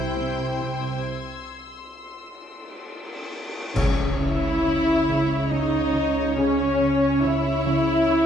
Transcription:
0, 0, Header, 1, 14, 480
1, 0, Start_track
1, 0, Tempo, 898204
1, 564, Time_signature, 3, 2, 24, 8
1, 2009, Tempo, 869565
1, 4489, End_track
2, 0, Start_track
2, 0, Title_t, "Violin section"
2, 0, Program_c, 0, 48
2, 0, Note_on_c, 0, 84, 50
2, 0, Note_on_c, 0, 88, 45
2, 0, Note_on_c, 0, 91, 49
2, 381, Note_off_c, 0, 91, 0
2, 381, Note_on_c, 0, 92, 49
2, 785, Note_off_c, 0, 92, 0
2, 1746, Note_off_c, 0, 84, 0
2, 1753, Note_off_c, 0, 88, 0
2, 4489, End_track
3, 0, Start_track
3, 0, Title_t, "Violin section"
3, 0, Program_c, 1, 48
3, 0, Note_on_c, 1, 79, 59
3, 540, Note_off_c, 1, 79, 0
3, 2250, Note_on_c, 1, 76, 71
3, 2954, Note_off_c, 1, 76, 0
3, 2977, Note_on_c, 1, 75, 62
3, 3455, Note_off_c, 1, 75, 0
3, 3460, Note_on_c, 1, 73, 60
3, 3924, Note_off_c, 1, 73, 0
3, 3934, Note_on_c, 1, 76, 65
3, 4489, Note_off_c, 1, 76, 0
3, 4489, End_track
4, 0, Start_track
4, 0, Title_t, "Violin section"
4, 0, Program_c, 2, 48
4, 0, Note_on_c, 2, 72, 66
4, 539, Note_off_c, 2, 72, 0
4, 2016, Note_on_c, 2, 73, 52
4, 2018, Note_off_c, 2, 73, 0
4, 2018, Note_on_c, 2, 73, 60
4, 4489, Note_off_c, 2, 73, 0
4, 4489, End_track
5, 0, Start_track
5, 0, Title_t, "French horn section"
5, 0, Program_c, 3, 60
5, 2013, Note_on_c, 3, 61, 52
5, 2015, Note_on_c, 3, 68, 58
5, 2193, Note_off_c, 3, 61, 0
5, 2194, Note_off_c, 3, 68, 0
5, 3446, Note_on_c, 3, 68, 57
5, 3448, Note_on_c, 3, 61, 51
5, 3627, Note_off_c, 3, 68, 0
5, 3628, Note_off_c, 3, 61, 0
5, 4489, End_track
6, 0, Start_track
6, 0, Title_t, "Viola section"
6, 0, Program_c, 4, 48
6, 0, Note_on_c, 4, 64, 61
6, 564, Note_off_c, 4, 64, 0
6, 2251, Note_on_c, 4, 64, 75
6, 2954, Note_off_c, 4, 64, 0
6, 2981, Note_on_c, 4, 63, 67
6, 3457, Note_on_c, 4, 61, 69
6, 3458, Note_off_c, 4, 63, 0
6, 3922, Note_off_c, 4, 61, 0
6, 3929, Note_on_c, 4, 64, 81
6, 4489, Note_off_c, 4, 64, 0
6, 4489, End_track
7, 0, Start_track
7, 0, Title_t, "Trombone section"
7, 0, Program_c, 5, 61
7, 2003, Note_on_c, 5, 49, 54
7, 2003, Note_on_c, 5, 61, 52
7, 2187, Note_off_c, 5, 49, 0
7, 2188, Note_off_c, 5, 61, 0
7, 3457, Note_on_c, 5, 49, 51
7, 3457, Note_on_c, 5, 61, 56
7, 3633, Note_off_c, 5, 49, 0
7, 3634, Note_off_c, 5, 61, 0
7, 4489, End_track
8, 0, Start_track
8, 0, Title_t, "Cello section"
8, 0, Program_c, 6, 48
8, 91, Note_on_c, 6, 60, 43
8, 232, Note_off_c, 6, 60, 0
8, 328, Note_on_c, 6, 48, 42
8, 471, Note_off_c, 6, 48, 0
8, 2012, Note_on_c, 6, 49, 67
8, 2157, Note_off_c, 6, 49, 0
8, 2253, Note_on_c, 6, 49, 46
8, 2398, Note_off_c, 6, 49, 0
8, 2493, Note_on_c, 6, 49, 43
8, 2638, Note_off_c, 6, 49, 0
8, 2739, Note_on_c, 6, 49, 61
8, 2882, Note_off_c, 6, 49, 0
8, 2973, Note_on_c, 6, 61, 48
8, 3118, Note_off_c, 6, 61, 0
8, 3212, Note_on_c, 6, 49, 42
8, 3356, Note_off_c, 6, 49, 0
8, 3451, Note_on_c, 6, 49, 60
8, 3595, Note_off_c, 6, 49, 0
8, 3689, Note_on_c, 6, 49, 46
8, 3833, Note_off_c, 6, 49, 0
8, 3931, Note_on_c, 6, 49, 43
8, 4074, Note_off_c, 6, 49, 0
8, 4163, Note_on_c, 6, 49, 61
8, 4309, Note_off_c, 6, 49, 0
8, 4405, Note_on_c, 6, 61, 46
8, 4489, Note_off_c, 6, 61, 0
8, 4489, End_track
9, 0, Start_track
9, 0, Title_t, "Timpani"
9, 0, Program_c, 7, 47
9, 2008, Note_on_c, 7, 49, 73
9, 2713, Note_off_c, 7, 49, 0
9, 4489, End_track
10, 0, Start_track
10, 0, Title_t, "Cello section"
10, 0, Program_c, 8, 48
10, 0, Note_on_c, 8, 48, 64
10, 539, Note_off_c, 8, 48, 0
10, 2008, Note_on_c, 8, 49, 55
10, 4489, Note_off_c, 8, 49, 0
10, 4489, End_track
11, 0, Start_track
11, 0, Title_t, "Double bass section"
11, 0, Program_c, 10, 48
11, 0, Note_on_c, 10, 36, 66
11, 542, Note_off_c, 10, 36, 0
11, 2011, Note_on_c, 10, 37, 59
11, 4489, Note_off_c, 10, 37, 0
11, 4489, End_track
12, 0, Start_track
12, 0, Title_t, "Cymbal swell"
12, 0, Program_c, 11, 119
12, 563, Note_on_c, 11, 60, 47
12, 2007, Note_off_c, 11, 60, 0
12, 4489, End_track
13, 0, Start_track
13, 0, Title_t, "Impact"
13, 0, Program_c, 12, 103
13, 2011, Note_on_c, 12, 60, 51
13, 3457, Note_off_c, 12, 60, 0
13, 4489, End_track
14, 0, Start_track
14, 0, Title_t, "Drums"
14, 2009, Note_on_c, 9, 35, 71
14, 2009, Note_on_c, 9, 49, 70
14, 2064, Note_off_c, 9, 35, 0
14, 2064, Note_off_c, 9, 49, 0
14, 4489, End_track
0, 0, End_of_file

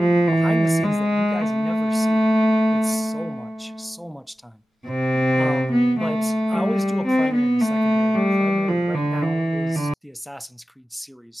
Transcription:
0, 0, Header, 1, 2, 480
1, 0, Start_track
1, 0, Tempo, 1147228
1, 600, Time_signature, 3, 2, 24, 8
1, 2046, Tempo, 1083032
1, 4283, End_track
2, 0, Start_track
2, 0, Title_t, "Cello"
2, 0, Program_c, 0, 42
2, 0, Note_on_c, 0, 53, 74
2, 114, Note_on_c, 0, 52, 71
2, 116, Note_off_c, 0, 53, 0
2, 349, Note_on_c, 0, 56, 71
2, 356, Note_off_c, 0, 52, 0
2, 591, Note_on_c, 0, 57, 69
2, 595, Note_off_c, 0, 56, 0
2, 1564, Note_off_c, 0, 57, 0
2, 2040, Note_on_c, 0, 48, 52
2, 2040, Note_on_c, 0, 60, 64
2, 2391, Note_off_c, 0, 48, 0
2, 2391, Note_off_c, 0, 60, 0
2, 2413, Note_on_c, 0, 59, 61
2, 2533, Note_off_c, 0, 59, 0
2, 2536, Note_on_c, 0, 57, 54
2, 2769, Note_off_c, 0, 57, 0
2, 2771, Note_on_c, 0, 55, 57
2, 3010, Note_on_c, 0, 60, 64
2, 3011, Note_off_c, 0, 55, 0
2, 3128, Note_off_c, 0, 60, 0
2, 3131, Note_on_c, 0, 59, 57
2, 3249, Note_off_c, 0, 59, 0
2, 3251, Note_on_c, 0, 57, 68
2, 3488, Note_on_c, 0, 55, 68
2, 3492, Note_off_c, 0, 57, 0
2, 3727, Note_on_c, 0, 53, 58
2, 3729, Note_off_c, 0, 55, 0
2, 3845, Note_on_c, 0, 50, 65
2, 3849, Note_off_c, 0, 53, 0
2, 3965, Note_on_c, 0, 52, 57
2, 3967, Note_off_c, 0, 50, 0
2, 4204, Note_on_c, 0, 50, 62
2, 4206, Note_off_c, 0, 52, 0
2, 4283, Note_off_c, 0, 50, 0
2, 4283, End_track
0, 0, End_of_file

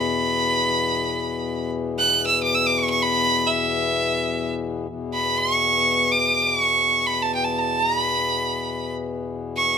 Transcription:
0, 0, Header, 1, 3, 480
1, 0, Start_track
1, 0, Tempo, 500000
1, 9383, End_track
2, 0, Start_track
2, 0, Title_t, "Violin"
2, 0, Program_c, 0, 40
2, 0, Note_on_c, 0, 83, 82
2, 1637, Note_off_c, 0, 83, 0
2, 1913, Note_on_c, 0, 90, 88
2, 2158, Note_off_c, 0, 90, 0
2, 2177, Note_on_c, 0, 88, 82
2, 2321, Note_off_c, 0, 88, 0
2, 2333, Note_on_c, 0, 86, 80
2, 2448, Note_on_c, 0, 88, 85
2, 2463, Note_off_c, 0, 86, 0
2, 2558, Note_on_c, 0, 86, 86
2, 2573, Note_off_c, 0, 88, 0
2, 2679, Note_on_c, 0, 85, 87
2, 2693, Note_off_c, 0, 86, 0
2, 2777, Note_off_c, 0, 85, 0
2, 2783, Note_on_c, 0, 85, 89
2, 2903, Note_on_c, 0, 83, 95
2, 2918, Note_off_c, 0, 85, 0
2, 3332, Note_on_c, 0, 76, 77
2, 3346, Note_off_c, 0, 83, 0
2, 4342, Note_off_c, 0, 76, 0
2, 4934, Note_on_c, 0, 83, 73
2, 5162, Note_on_c, 0, 84, 93
2, 5176, Note_off_c, 0, 83, 0
2, 5306, Note_off_c, 0, 84, 0
2, 5306, Note_on_c, 0, 85, 93
2, 5877, Note_on_c, 0, 86, 85
2, 5892, Note_off_c, 0, 85, 0
2, 6215, Note_off_c, 0, 86, 0
2, 6215, Note_on_c, 0, 86, 90
2, 6340, Note_off_c, 0, 86, 0
2, 6340, Note_on_c, 0, 85, 90
2, 6782, Note_on_c, 0, 83, 82
2, 6796, Note_off_c, 0, 85, 0
2, 6934, Note_on_c, 0, 81, 73
2, 6948, Note_off_c, 0, 83, 0
2, 7051, Note_off_c, 0, 81, 0
2, 7056, Note_on_c, 0, 79, 74
2, 7145, Note_on_c, 0, 81, 63
2, 7160, Note_off_c, 0, 79, 0
2, 7283, Note_off_c, 0, 81, 0
2, 7283, Note_on_c, 0, 81, 75
2, 7523, Note_off_c, 0, 81, 0
2, 7523, Note_on_c, 0, 82, 75
2, 7667, Note_off_c, 0, 82, 0
2, 7667, Note_on_c, 0, 83, 75
2, 8580, Note_off_c, 0, 83, 0
2, 9184, Note_on_c, 0, 85, 83
2, 9383, Note_off_c, 0, 85, 0
2, 9383, End_track
3, 0, Start_track
3, 0, Title_t, "Harmonium"
3, 0, Program_c, 1, 20
3, 0, Note_on_c, 1, 40, 65
3, 0, Note_on_c, 1, 47, 67
3, 4675, Note_off_c, 1, 40, 0
3, 4678, Note_off_c, 1, 47, 0
3, 4689, Note_on_c, 1, 40, 53
3, 4693, Note_on_c, 1, 47, 57
3, 9383, Note_off_c, 1, 40, 0
3, 9383, Note_off_c, 1, 47, 0
3, 9383, End_track
0, 0, End_of_file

